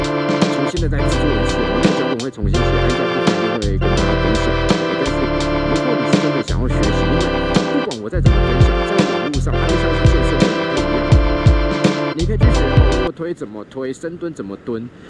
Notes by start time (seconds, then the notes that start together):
Already playing: D3 D4 E4 F4 C5
0.04 closed hi-hat
0.29 snare
0.42 snare, closed hi-hat
0.77 F1, closed hi-hat
0.98 D3 D4 E4 F4 C5
1.11 E1 E3 C4 D4 G4 B4, closed hi-hat
1.48 D1, closed hi-hat
1.83 snare, closed hi-hat
2.20 closed hi-hat
2.42 F#1
2.54 F1 F3 F4 G4 A4 D5, closed hi-hat
2.90 closed hi-hat
3.27 snare, closed hi-hat
3.62 F1, closed hi-hat
3.81 F3 F4 G4 A4 D5
3.96 E1 E3 E4 G4 B4 C5 D5, snare, closed hi-hat
4.34 E1, closed hi-hat
4.69 snare, closed hi-hat
5.04 D1 D3 D4 E4 F4 C5, closed hi-hat
5.39 D3 D4 E4 F4 C5, closed hi-hat
5.76 closed hi-hat
6.13 snare, closed hi-hat
6.48 F1, closed hi-hat
6.70 D3 D4 E4 F4 C5
6.83 E1 E3 C4 D4 G4 B4, closed hi-hat
7.20 D1, closed hi-hat
7.55 snare, closed hi-hat
7.91 closed hi-hat
8.14 F#1
8.25 F1 F3 F4 G4 A4 D5, kick, closed hi-hat
8.60 kick, closed hi-hat
8.98 snare, closed hi-hat
9.34 F1, closed hi-hat
9.52 F3 F4 G4 A4 D5
9.67 E1 E3 E4 G4 B4 C5 D5, snare, closed hi-hat
10.05 E1, kick, closed hi-hat
10.40 snare, closed hi-hat
10.76 D1 D3 D4 E4 F4 C5, closed hi-hat
11.10 D3 D4 E4 F4 C5, kick, closed hi-hat
11.46 kick, closed hi-hat
11.71 snare
11.84 snare, closed hi-hat
12.19 F1, closed hi-hat
12.41 D3 D4 E4 F4 C5, kick
12.54 E1 E3 C4 D4 G4 B4, closed hi-hat
12.77 kick
12.91 D1, closed hi-hat